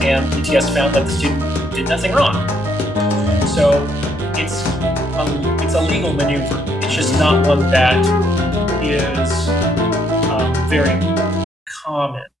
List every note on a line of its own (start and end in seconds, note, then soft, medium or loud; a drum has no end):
0.00 0.42 D#2 medium
0.00 0.14 G3 medium
0.00 0.14 G4 medium
0.00 0.14 A#4 medium
0.00 high bongo medium
0.00 high conga soft
0.00 long guiro medium
0.00 maracas medium
0.17 0.42 D#3 medium
0.17 0.42 D#4 medium
0.17 0.43 D#5 medium
0.17 high conga soft
0.17 maracas soft
0.32 high bongo medium
0.32 high conga loud
0.32 short guiro medium
0.32 maracas medium
0.47 0.90 A#1 loud
0.47 0.73 G3 medium
0.47 0.64 D#4 loud
0.47 0.74 G4 medium
0.47 0.74 A#4 medium
0.47 high conga soft
0.47 short guiro medium
0.47 maracas soft
0.63 0.95 D4 medium
0.63 high bongo medium
0.63 high conga soft
0.63 long guiro medium
0.63 maracas medium
0.78 0.91 D#3 medium
0.78 0.92 D#4 medium
0.78 0.92 D#5 medium
0.78 high conga soft
0.78 maracas soft
0.93 1.65 D#2 medium
0.93 1.20 G3 medium
0.93 1.09 A#3 medium
0.93 1.20 G4 medium
0.93 1.20 A#4 medium
0.93 high bongo medium
0.93 low bongo medium
0.93 high conga medium
0.93 short guiro medium
0.93 maracas medium
1.09 high conga medium
1.09 short guiro medium
1.09 maracas soft
1.24 1.38 D#3 medium
1.24 1.38 D#4 medium
1.24 1.38 D#5 medium
1.24 high bongo medium
1.24 high conga soft
1.24 long guiro medium
1.24 maracas medium
1.40 1.66 D#3 medium
1.40 1.66 D#4 medium
1.40 1.66 D#5 medium
1.40 high bongo soft
1.40 high conga soft
1.40 maracas soft
1.55 high bongo medium
1.55 high conga medium
1.55 short guiro medium
1.55 maracas medium
1.71 2.14 A#1 medium
1.71 1.97 G3 medium
1.71 1.97 G4 medium
1.71 1.97 A#4 medium
1.71 high bongo soft
1.71 high conga soft
1.71 short guiro medium
1.71 maracas soft
1.86 high bongo medium
1.86 high conga soft
1.86 long guiro medium
1.86 maracas medium
2.02 2.28 G3 medium
2.02 2.28 G4 medium
2.02 2.28 A#4 medium
2.02 high bongo soft
2.02 high conga soft
2.02 maracas soft
2.17 2.89 G#1 medium
2.17 high bongo medium
2.17 low bongo medium
2.17 high conga medium
2.17 short guiro medium
2.17 maracas medium
2.33 2.46 D#3 medium
2.33 2.46 D#4 medium
2.33 2.46 D#5 medium
2.33 high conga medium
2.33 short guiro medium
2.33 maracas soft
2.48 2.62 G#3 medium
2.48 2.62 G#4 medium
2.48 2.62 C5 medium
2.48 high bongo medium
2.48 long guiro medium
2.48 maracas medium
2.64 2.90 D#3 medium
2.64 2.90 D#4 medium
2.64 2.90 D#5 medium
2.64 high conga soft
2.64 maracas soft
2.80 high bongo medium
2.80 high conga loud
2.80 short guiro medium
2.80 maracas medium
2.95 3.38 G#2 loud
2.95 3.21 G#3 medium
2.95 3.12 D#4 loud
2.95 3.21 G#4 medium
2.95 3.21 C5 medium
2.95 high conga soft
2.95 short guiro medium
2.95 maracas soft
3.10 3.43 D4 medium
3.10 high bongo medium
3.10 high conga soft
3.10 long guiro medium
3.10 maracas medium
3.26 3.39 D#3 medium
3.26 3.39 D#4 medium
3.26 3.39 D#5 medium
3.26 high conga soft
3.26 maracas soft
3.41 4.13 D2 medium
3.41 3.67 G#3 medium
3.41 3.57 C4 medium
3.41 3.67 G#4 medium
3.41 3.68 C5 medium
3.41 high bongo medium
3.41 low bongo medium
3.41 high conga medium
3.41 short guiro medium
3.41 maracas medium
3.56 high conga medium
3.56 short guiro medium
3.56 maracas soft
3.72 3.85 D3 medium
3.72 3.86 D4 medium
3.72 3.86 D5 medium
3.72 high bongo medium
3.72 high conga soft
3.72 long guiro medium
3.72 maracas medium
3.88 4.13 D3 medium
3.88 4.14 D4 medium
3.88 4.14 D5 medium
3.88 high bongo soft
3.88 high conga soft
3.88 maracas soft
4.03 high bongo medium
4.03 high conga loud
4.03 short guiro medium
4.03 maracas medium
4.19 4.62 G1 loud
4.19 4.45 F3 medium
4.19 4.45 F4 medium
4.19 4.45 G4 medium
4.19 high bongo soft
4.19 high conga soft
4.19 short guiro medium
4.19 maracas soft
4.34 high bongo medium
4.34 high conga soft
4.34 long guiro medium
4.34 maracas medium
4.50 4.76 F3 medium
4.50 4.76 F4 medium
4.50 4.76 G4 medium
4.50 high bongo soft
4.50 high conga soft
4.50 maracas soft
4.65 5.37 C2 medium
4.65 high bongo medium
4.65 low bongo medium
4.65 high conga medium
4.65 short guiro medium
4.65 maracas medium
4.80 4.94 E3 medium
4.80 4.94 E4 medium
4.80 4.94 E5 medium
4.80 high conga medium
4.80 short guiro medium
4.80 maracas soft
4.96 5.10 G3 medium
4.96 5.10 G4 medium
4.96 5.10 A4 medium
4.96 high bongo medium
4.96 high conga soft
4.96 long guiro medium
4.96 maracas medium
5.12 5.38 E3 medium
5.12 5.38 E4 medium
5.12 5.38 E5 medium
5.12 high conga soft
5.12 maracas soft
5.27 high bongo medium
5.27 high conga loud
5.27 short guiro medium
5.27 maracas medium
5.42 5.86 E2 loud
5.42 5.69 G3 medium
5.42 5.60 F4 loud
5.42 5.69 G4 medium
5.42 5.69 A4 medium
5.42 high conga soft
5.42 short guiro medium
5.42 maracas soft
5.58 5.88 E4 medium
5.58 high bongo medium
5.58 high conga soft
5.58 long guiro medium
5.58 maracas medium
5.73 5.87 E3 loud
5.73 5.87 E4 medium
5.73 5.88 E5 medium
5.73 high conga soft
5.73 maracas soft
5.88 6.61 C2 medium
5.88 6.15 G3 medium
5.88 5.98 D4 medium
5.88 6.16 G4 medium
5.88 6.16 A4 medium
5.88 high bongo medium
5.88 low bongo medium
5.88 high conga medium
5.88 short guiro medium
5.88 maracas medium
6.04 high conga medium
6.04 short guiro medium
6.04 maracas soft
6.20 6.34 E3 medium
6.20 6.34 E4 medium
6.20 6.34 E5 medium
6.20 high bongo medium
6.20 high conga soft
6.20 long guiro medium
6.20 maracas medium
6.36 6.62 E3 medium
6.36 6.62 E4 medium
6.36 6.62 E5 medium
6.36 high bongo soft
6.36 high conga soft
6.36 maracas soft
6.51 high bongo medium
6.51 high conga loud
6.51 short guiro medium
6.51 maracas medium
6.66 7.10 G2 loud
6.66 6.93 G3 medium
6.66 6.93 G4 medium
6.66 6.93 A4 medium
6.66 high bongo soft
6.66 high conga soft
6.66 short guiro medium
6.66 maracas soft
6.82 6.98 A3 medium
6.82 high bongo medium
6.82 high conga soft
6.82 long guiro medium
6.82 maracas medium
6.97 7.24 G3 medium
6.97 7.15 C4 loud
6.97 7.24 G4 medium
6.97 7.24 A4 medium
6.97 high bongo soft
6.97 high conga soft
6.97 maracas soft
7.13 7.85 F2 medium
7.13 7.28 E4 medium
7.13 high bongo medium
7.13 low bongo medium
7.13 high conga medium
7.13 short guiro medium
7.13 maracas medium
7.28 7.42 F3 medium
7.28 7.42 F4 medium
7.28 7.45 G4 loud
7.28 7.42 F5 medium
7.28 high conga medium
7.28 short guiro medium
7.28 maracas soft
7.43 7.61 G#4 loud
7.43 cowbell loud
7.43 high conga soft
7.43 long guiro medium
7.43 maracas medium
7.60 7.73 F3 medium
7.60 7.77 C4 medium
7.60 7.73 F4 medium
7.60 7.73 F5 medium
7.60 high conga soft
7.60 maracas soft
7.75 7.89 C4 medium
7.75 7.91 D#4 medium
7.75 7.89 C5 medium
7.75 7.89 C6 medium
7.75 cowbell medium
7.75 high conga medium
7.75 short guiro medium
7.75 maracas medium
7.90 8.34 F2 medium
7.90 8.17 G#3 medium
7.90 8.08 G4 loud
7.90 8.17 G#4 medium
7.90 8.17 G#5 medium
7.90 cowbell medium
7.90 high conga soft
7.90 short guiro medium
7.90 maracas soft
8.06 8.23 G#4 loud
8.06 cowbell loud
8.06 high conga soft
8.06 long guiro medium
8.06 maracas medium
8.22 8.35 C4 medium
8.22 8.39 F4 loud
8.22 8.35 C5 medium
8.22 8.36 C6 medium
8.22 high conga soft
8.22 maracas soft
8.37 9.09 B1 medium
8.37 8.53 C4 medium
8.37 8.64 F4 medium
8.37 8.64 F5 medium
8.37 8.64 F6 medium
8.37 cowbell medium
8.37 high conga medium
8.37 short guiro medium
8.37 maracas medium
8.52 8.70 G#3 medium
8.52 high conga medium
8.52 short guiro medium
8.52 maracas soft
8.68 8.94 F3 medium
8.68 9.15 A3 medium
8.68 8.95 F4 medium
8.68 8.95 F5 medium
8.68 cowbell loud
8.68 high conga soft
8.68 long guiro medium
8.68 maracas medium
8.84 high conga soft
8.84 maracas soft
8.99 9.13 B3 medium
8.99 9.13 B4 medium
8.99 9.13 B5 medium
8.99 cowbell medium
8.99 high conga loud
8.99 short guiro medium
8.99 maracas medium
9.14 9.58 E2 loud
9.14 9.41 E4 medium
9.14 9.41 E5 medium
9.14 9.42 E6 medium
9.14 cowbell medium
9.14 high conga soft
9.14 short guiro medium
9.14 maracas soft
9.30 cowbell loud
9.30 high conga soft
9.30 long guiro medium
9.30 maracas medium
9.45 9.59 B3 medium
9.45 9.75 D4 loud
9.45 9.60 B4 medium
9.45 9.60 B5 medium
9.45 high conga soft
9.45 maracas soft
9.61 10.33 A1 medium
9.61 9.75 E4 medium
9.61 9.75 E5 medium
9.61 9.75 E6 medium
9.61 cowbell medium
9.61 high conga medium
9.61 short guiro medium
9.61 maracas medium
9.77 10.03 A3 medium
9.77 9.94 F4 loud
9.77 10.03 A4 medium
9.77 10.03 A5 medium
9.77 cowbell medium
9.77 high conga medium
9.77 short guiro medium
9.77 maracas soft
9.92 10.09 D#4 loud
9.92 cowbell loud
9.92 high conga soft
9.92 long guiro medium
9.92 maracas medium
10.08 10.21 E3 medium
10.08 10.39 E4 loud
10.08 10.21 E4 medium
10.08 10.22 E5 medium
10.08 high conga soft
10.08 maracas soft
10.23 10.36 A3 medium
10.23 10.36 A4 medium
10.23 10.37 A5 medium
10.23 cowbell medium
10.23 high conga loud
10.23 short guiro medium
10.23 maracas medium
10.38 10.82 E2 loud
10.38 10.64 G3 medium
10.38 10.65 G4 medium
10.38 10.65 G5 medium
10.38 cowbell medium
10.38 high conga soft
10.38 short guiro medium
10.38 maracas soft
10.54 cowbell loud
10.54 high conga soft
10.54 long guiro medium
10.54 maracas medium
10.70 10.83 A3 medium
10.70 11.02 C4 medium
10.70 10.83 A4 medium
10.70 10.83 A5 medium
10.70 high conga soft
10.70 maracas soft
10.85 11.45 F#2 medium
10.85 11.11 E4 medium
10.85 11.11 E5 medium
10.85 11.11 E6 medium
10.85 cowbell medium
10.85 high conga medium
10.85 short guiro medium
10.85 maracas medium
11.01 11.18 E4 loud
11.01 high conga medium
11.01 short guiro medium
11.01 maracas soft
11.16 11.42 E3 medium
11.16 11.32 D#4 loud
11.16 11.42 E4 medium
11.16 11.43 E5 medium
11.16 cowbell loud
11.16 high conga soft
11.16 long guiro medium
11.16 maracas medium
11.32 11.45 E4 medium
11.32 high conga soft
11.32 maracas soft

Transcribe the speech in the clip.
And ETS found that the student did nothing wrong. So it's a, it's a legal maneuver. It's just Mhm. not one that is um, very common.